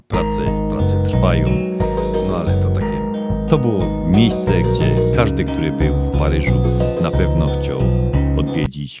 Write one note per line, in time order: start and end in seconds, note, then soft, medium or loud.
0.13 0.40 G#1 medium
0.13 2.80 G#2 medium
0.13 1.79 A#4 medium
0.46 0.73 G#1 medium
0.46 1.13 D#4 medium
0.79 1.06 F#1 medium
0.79 2.47 B3 soft
1.13 1.53 B1 medium
1.13 2.14 D#4 soft
1.46 4.13 F#3 medium
1.80 2.34 G#1 medium
1.80 2.80 A#4 medium
1.80 1.96 B4 medium
1.80 1.96 D#5 medium
1.97 2.13 G#4 medium
1.97 2.13 B4 medium
2.14 3.14 D#4 medium
2.14 2.30 F#4 soft
2.14 2.29 A#4 medium
2.31 3.26 G#4 medium
2.47 2.80 F#1 medium
2.47 3.48 B3 soft
2.80 3.07 G#1 medium
2.80 5.21 G#2 medium
2.80 4.46 A#4 medium
3.14 3.81 D#4 medium
3.30 3.57 G#1 medium
3.48 5.51 B3 soft
3.80 4.34 G#1 medium
3.80 4.80 D#4 soft
4.14 5.21 F#3 medium
4.14 4.29 D#5 medium
4.14 4.30 F#5 medium
4.31 4.47 B4 medium
4.31 4.46 D#5 medium
4.47 4.74 A#1 medium
4.47 4.63 G#4 medium
4.47 5.20 A#4 medium
4.47 4.63 B4 medium
4.64 4.80 F#4 medium
4.64 4.80 A#4 medium
4.81 5.14 A#1 medium
4.81 5.48 D#4 medium
4.81 4.96 G#4 medium
4.97 5.29 F#4 medium
4.97 5.29 A#4 medium
5.14 5.68 C#2 medium
5.14 5.46 C#3 medium
5.48 8.13 C#3 medium
5.48 7.13 D#4 medium
5.81 6.07 C#2 medium
5.81 6.47 B3 medium
6.14 6.40 C#2 medium
6.14 6.79 F3 soft
6.47 6.87 B1 medium
6.47 7.47 B3 medium
6.64 6.80 F4 medium
6.64 6.80 G#4 medium
6.80 7.79 F3 medium
6.80 6.96 B4 medium
6.80 6.96 D#5 medium
6.97 7.94 G#4 medium
6.97 7.93 B4 medium
7.13 7.67 C#2 medium
7.13 8.14 D#4 medium
7.47 8.47 B3 medium
7.80 8.07 B1 medium
7.80 8.66 F3 soft
8.13 8.40 C#2 medium
8.13 8.66 C#3 medium
8.13 8.66 D#4 soft
8.47 8.66 B3 medium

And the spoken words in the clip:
prace, prace trwają. No ale to takie. To było miejsce, gdzie każdy, który był w Paryżu, na pewno chciał odwiedzić